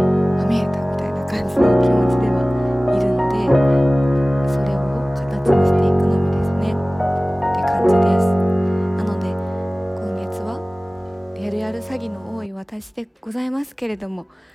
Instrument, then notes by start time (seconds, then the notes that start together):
grand piano
Already playing: F#1 F#2 A#3 F#4 G#4 D#5
1.56 B1 B2 C#4 F4
1.61 A#4 D#5
2.88 D#5
3.19 A#5
3.48 C#2 C#3 C#4 F4
3.52 B4 D#5
5.46 F#1 F#2 A#3 F#4
5.50 G#4 F5
7.00 D#5 F#5
7.42 F#5 A#5
7.63 F5 G#5
7.79 A#3
7.84 F#2 F#4
7.89 G#4
7.93 F5